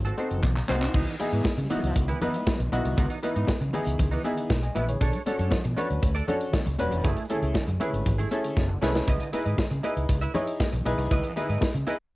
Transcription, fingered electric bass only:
0.31 0.40 F#1 medium
0.43 0.61 B1 medium
0.69 0.86 C2 medium
0.94 1.03 C#2 loud
1.32 1.41 G#2 medium
1.45 muted fingered electric bass stroke soft
1.58 1.66 C#3 loud
1.83 1.92 C#2 medium
1.96 2.13 C#2 medium
2.60 2.68 B1 medium
2.72 2.81 B1 loud
2.85 2.94 C2 medium
2.98 3.06 C#2 loud
3.36 3.45 G#2 medium
3.48 muted fingered electric bass stroke soft
3.61 3.70 C#3 loud
3.87 3.95 C#2 medium
3.99 4.17 C#2 medium
4.50 4.68 B1 loud
4.76 4.93 A#1 medium
5.01 5.10 B1 loud
5.39 5.48 F#2 medium
5.51 muted fingered electric bass stroke soft
5.65 5.73 B2 loud
5.90 5.99 D2 medium
6.03 6.20 D2 medium
6.66 6.75 C#2 loud
6.79 6.88 E1 medium
6.92 7.00 F1 medium
7.05 7.13 F#1 loud
7.42 7.51 C#2 medium
7.68 7.77 F#2 medium
7.93 8.02 G#1 medium
8.06 8.24 G#1 medium
8.57 8.74 F#1 loud
8.82 9.00 C2 medium
9.08 9.17 C#2 loud
9.46 9.55 G#2 medium
9.58 muted fingered electric bass stroke soft
9.71 9.80 C#3 loud
9.97 10.05 C#2 medium
10.09 10.27 C#2 medium
10.73 10.82 B1 medium
10.86 10.94 B1 medium
10.98 11.07 C2 loud
11.11 11.20 C#2 loud
11.49 11.58 G#2 medium
11.62 muted fingered electric bass stroke soft
11.74 11.83 C#3 loud

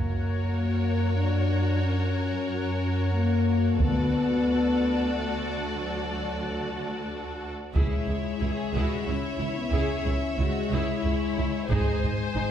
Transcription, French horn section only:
0.00 1.12 A#3 medium
1.17 1.82 D4 medium
1.83 3.14 C#4 medium
3.13 3.78 A#3 medium
3.79 5.08 B3 medium
5.12 5.78 A3 medium
5.78 7.09 F#3 soft
7.76 9.03 G#3 medium
9.07 9.56 C#4 medium
9.56 9.72 B3 soft
9.72 10.37 C#4 medium
10.37 11.68 G#3 medium
11.69 12.51 G#3 medium

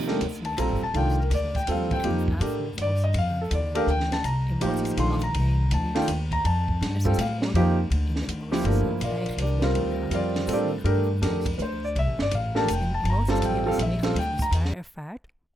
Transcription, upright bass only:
0.00 0.19 D#2 medium
0.20 0.56 D2 medium
0.58 0.70 A#1 medium
0.70 0.81 G1 soft
0.81 0.93 D#1 medium
0.94 1.30 C2 medium
1.30 1.66 D2 medium
1.67 2.03 D#2 medium
2.04 2.39 F2 medium
2.40 2.76 A2 medium
2.77 3.13 G2 medium
3.14 3.50 F2 medium
3.51 3.86 D#2 medium
3.87 4.23 D2 medium
4.23 4.59 C2 medium
4.61 4.97 A1 medium
4.97 5.33 A#1 medium
5.35 5.70 C2 medium
5.72 6.07 D2 medium
6.08 6.43 D#2 medium
6.44 6.80 F2 medium
6.81 7.17 G2 medium
7.18 7.53 A2 medium
7.54 7.90 F2 medium
7.90 8.26 D2 medium
8.28 8.63 D2 medium
8.64 8.86 G1 medium
8.88 muted upright bass stroke soft
9.00 9.36 A#1 medium
9.37 9.73 C2 medium
9.74 10.10 D2 medium
10.10 10.47 F2 medium
10.47 10.83 A2 medium
10.84 11.20 G2 medium
11.21 11.57 F2 medium
11.58 11.94 D2 medium
11.95 12.07 C2 medium
12.07 12.18 A1 soft
12.19 12.31 G1 medium
12.32 12.67 A1 medium
12.68 13.03 F1 medium
13.04 13.40 G1 medium
13.41 13.77 A1 medium
13.78 14.14 A#1 medium
14.14 14.51 D2 medium
14.51 14.74 E2 medium

